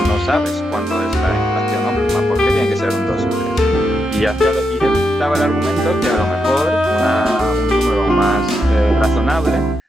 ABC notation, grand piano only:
X:1
M:3/4
L:1/8
Q:"Swing" 1/4=147
K:F
V:1 name="Grand piano"
z3 [A,DGc]3 | [B,_E_Ac]4- [B,EAc] z | z3 [G,CFA]3 | [E,A,DG] z4 [E,A,DG] |
z2 [E,A,DG] z [E,A,DG]2 | z4 [_G,A,C_E] z | z3 [D,G,CF]3 | z [D,G,CE]3 [D,G,CE] z |]